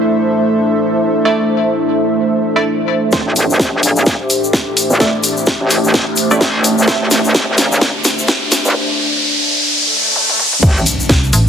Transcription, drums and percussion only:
3.12 kick loud
3.12 snare soft
3.12 shaker soft
3.36 open hi-hat loud
3.36 shaker medium
3.50 shaker soft
3.60 kick loud
3.60 snare soft
3.60 shaker soft
3.83 open hi-hat loud
3.83 shaker medium
3.96 shaker soft
4.06 kick loud
4.06 snare soft
4.06 shaker soft
4.30 open hi-hat loud
4.30 shaker medium
4.44 shaker soft
4.53 kick loud
4.53 snare medium
4.53 shaker soft
4.77 open hi-hat loud
4.77 shaker medium
4.90 shaker soft
5.00 kick loud
5.00 snare medium
5.00 shaker soft
5.24 open hi-hat loud
5.24 shaker loud
5.37 shaker soft
5.46 kick loud
5.46 snare medium
5.46 shaker soft
5.70 open hi-hat loud
5.70 shaker medium
5.84 shaker medium
5.94 kick loud
5.94 snare medium
5.94 shaker soft
6.16 open hi-hat loud
6.16 shaker loud
6.31 shaker soft
6.41 kick loud
6.41 snare medium
6.41 shaker soft
6.64 open hi-hat loud
6.64 shaker medium
6.78 shaker medium
6.87 kick loud
6.87 snare medium
6.87 shaker soft
7.11 snare medium
7.11 open hi-hat loud
7.11 shaker loud
7.25 shaker soft
7.34 kick loud
7.34 snare medium
7.34 shaker soft
7.58 snare medium
7.58 open hi-hat loud
7.58 shaker medium
7.72 shaker medium
7.81 kick loud
7.81 snare medium
7.81 shaker soft
8.04 snare medium
8.04 open hi-hat loud
8.04 shaker medium
8.18 shaker medium
8.28 kick loud
8.28 snare medium
8.28 shaker soft
8.52 snare medium
8.52 open hi-hat loud
8.52 shaker medium
8.65 shaker medium
10.16 high tom medium
10.29 high tom medium
10.39 mid tom medium
10.53 mid tom medium
10.62 kick loud
10.62 crash loud
10.62 shaker medium
10.77 shaker soft
10.86 open hi-hat loud
10.86 shaker medium
11.00 shaker soft
11.09 kick loud
11.09 snare loud
11.09 shaker medium
11.24 shaker soft
11.33 open hi-hat loud
11.33 shaker medium

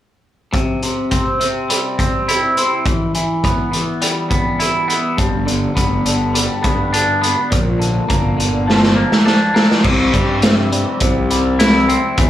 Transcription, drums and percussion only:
0.54 kick loud
0.54 closed hi-hat medium
0.83 closed hi-hat medium
1.11 kick medium
1.11 closed hi-hat medium
1.41 closed hi-hat medium
1.70 closed hi-hat medium
1.99 kick medium
1.99 closed hi-hat medium
2.29 closed hi-hat medium
2.57 closed hi-hat soft
2.86 kick loud
2.86 closed hi-hat medium
3.15 closed hi-hat medium
3.44 kick medium
3.44 closed hi-hat medium
3.73 closed hi-hat medium
4.02 closed hi-hat medium
4.31 kick medium
4.31 closed hi-hat medium
4.60 closed hi-hat medium
4.90 closed hi-hat soft
5.18 kick loud
5.18 closed hi-hat medium
5.48 closed hi-hat soft
5.77 kick medium
5.77 closed hi-hat medium
6.06 closed hi-hat medium
6.35 closed hi-hat medium
6.64 kick medium
6.64 closed hi-hat medium
6.94 closed hi-hat medium
7.23 closed hi-hat medium
7.52 kick loud
7.52 closed hi-hat medium
7.82 closed hi-hat soft
8.10 kick medium
8.10 closed hi-hat medium
8.40 closed hi-hat medium
8.70 snare medium
8.83 snare soft
9.12 snare medium
9.27 snare medium
9.56 snare medium
9.72 snare medium
9.84 kick loud
9.84 crash loud
10.14 kick medium
10.14 closed hi-hat medium
10.42 snare medium
10.42 closed hi-hat medium
10.72 closed hi-hat medium
11.00 kick loud
11.00 closed hi-hat medium
11.31 closed hi-hat medium
11.60 snare loud
11.60 closed hi-hat medium
11.89 closed hi-hat medium
12.18 kick loud
12.18 closed hi-hat medium

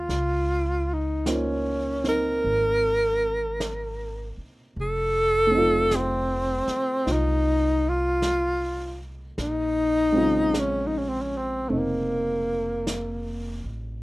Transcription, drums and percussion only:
0.09 brush sweep soft
0.09 snare soft
1.26 brush sweep soft
1.26 snare soft
1.26 hi-hat pedal soft
2.04 snare soft
2.44 brush sweep soft
3.60 brush sweep soft
3.60 snare soft
3.60 hi-hat pedal soft
4.76 brush sweep soft
5.91 brush sweep soft
5.91 snare soft
5.91 hi-hat pedal soft
6.67 snare soft
7.07 brush sweep soft
7.07 snare soft
8.22 brush sweep soft
8.22 snare soft
8.22 hi-hat pedal soft
9.38 brush sweep soft
9.38 snare soft
10.54 brush sweep soft
10.54 snare soft
10.54 hi-hat pedal medium
11.71 brush sweep soft
12.87 brush sweep soft
12.87 snare soft
12.87 hi-hat pedal soft

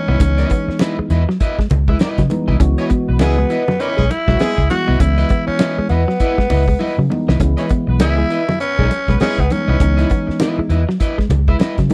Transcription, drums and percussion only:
0.20 kick loud
0.20 closed hi-hat loud
0.20 muted conga medium
0.38 snare soft
0.38 closed hi-hat soft
0.50 kick medium
0.50 closed hi-hat medium
0.70 snare soft
0.79 snare loud
0.79 closed hi-hat medium
0.79 high conga medium
1.10 closed hi-hat medium
1.30 snare soft
1.40 kick medium
1.40 closed hi-hat medium
1.59 kick medium
1.59 snare soft
1.70 closed hi-hat medium
1.70 muted conga soft
1.70 low conga medium
1.88 kick loud
1.99 snare loud
1.99 closed hi-hat medium
1.99 high conga medium
2.18 kick medium
2.18 snare soft
2.18 closed hi-hat soft
2.30 closed hi-hat medium
2.30 high conga medium
2.48 kick medium
2.60 kick loud
2.60 closed hi-hat medium
2.60 muted conga medium
2.78 snare soft
2.78 closed hi-hat soft
2.90 kick loud
2.90 closed hi-hat medium
2.90 muted conga soft
3.19 snare loud
3.19 closed hi-hat medium
3.19 high conga medium
3.50 closed hi-hat medium
3.68 snare soft
3.68 low conga medium
3.80 closed hi-hat medium
3.99 kick medium
4.11 closed hi-hat medium
4.11 muted conga soft
4.28 kick loud
4.28 snare soft
4.39 snare loud
4.39 closed hi-hat medium
4.39 high conga medium
4.58 kick medium
4.70 closed hi-hat medium
4.70 high conga medium
5.00 kick loud
5.00 closed hi-hat loud
5.00 muted conga medium
5.18 snare soft
5.18 closed hi-hat soft
5.29 kick loud
5.29 closed hi-hat medium
5.29 muted conga soft
5.59 snare loud
5.59 closed hi-hat medium
5.59 high conga medium
5.89 closed hi-hat medium
6.09 snare soft
6.20 kick medium
6.20 closed hi-hat medium
6.38 kick medium
6.38 snare soft
6.50 open hi-hat medium
6.50 muted conga medium
6.50 low conga medium
6.68 kick medium
6.81 high conga medium
7.12 high conga medium
7.29 snare medium
7.40 kick loud
7.40 closed hi-hat medium
7.40 muted conga medium
7.58 snare soft
7.58 closed hi-hat soft
7.69 kick loud
7.69 closed hi-hat medium
7.69 muted conga soft
7.99 snare loud
7.99 closed hi-hat loud
7.99 high conga medium
8.30 closed hi-hat medium
8.49 snare soft
8.49 low conga medium
8.60 closed hi-hat medium
8.79 kick medium
8.91 closed hi-hat medium
8.91 muted conga medium
9.08 kick loud
9.08 snare soft
9.20 snare loud
9.20 closed hi-hat medium
9.20 high conga medium
9.38 kick medium
9.50 closed hi-hat medium
9.50 high conga medium
9.80 kick loud
9.80 closed hi-hat medium
9.80 muted conga medium
9.98 snare soft
9.98 closed hi-hat soft
10.10 kick loud
10.10 closed hi-hat medium
10.10 muted conga soft
10.30 snare soft
10.40 snare loud
10.40 closed hi-hat medium
10.40 high conga medium
10.70 closed hi-hat medium
10.90 snare soft
11.00 kick medium
11.00 closed hi-hat medium
11.19 kick medium
11.19 snare soft
11.30 closed hi-hat medium
11.30 muted conga medium
11.30 low conga medium
11.48 kick medium
11.59 snare loud
11.59 closed hi-hat medium
11.59 high conga medium
11.78 kick medium
11.78 snare soft
11.78 closed hi-hat soft
11.90 closed hi-hat medium

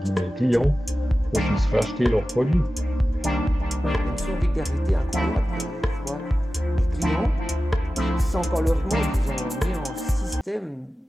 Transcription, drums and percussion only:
0.06 shaker soft
0.17 cross-stick medium
0.17 shaker soft
0.53 shaker soft
0.64 kick loud
0.88 closed hi-hat medium
1.11 kick loud
1.35 closed hi-hat medium
1.58 kick loud
1.82 closed hi-hat medium
2.06 kick loud
2.06 cross-stick medium
2.29 closed hi-hat medium
2.53 kick loud
2.77 closed hi-hat medium
3.00 kick loud
3.24 closed hi-hat medium
3.47 kick loud
3.71 closed hi-hat medium
3.95 kick loud
3.95 cross-stick medium
4.18 closed hi-hat medium
4.42 kick loud
4.66 closed hi-hat medium
4.89 kick loud
5.13 closed hi-hat medium
5.36 kick loud
5.60 closed hi-hat medium
5.84 kick loud
5.84 cross-stick medium
6.07 closed hi-hat medium
6.31 kick loud
6.54 closed hi-hat medium
6.78 kick loud
7.02 closed hi-hat medium
7.25 kick loud
7.49 closed hi-hat medium
7.73 kick loud
7.73 cross-stick medium
7.96 closed hi-hat medium
8.20 kick loud
8.20 shaker soft
8.43 closed hi-hat medium
8.56 shaker soft
8.67 kick loud
8.67 shaker soft
8.91 closed hi-hat medium
9.03 shaker soft
9.14 kick loud
9.14 shaker soft
9.27 shaker soft
9.38 closed hi-hat medium
9.50 shaker soft
9.62 kick loud
9.62 cross-stick medium
9.62 shaker soft
9.74 shaker soft
9.85 closed hi-hat medium
9.98 shaker soft
10.09 kick loud
10.09 shaker soft
10.32 closed hi-hat medium

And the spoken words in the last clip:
guillemets clients, on puisse racheter leurs produits. Il y a une solidarité incroyable. Je vois mes clients, sans qu'on leur demande, ils ont mis en système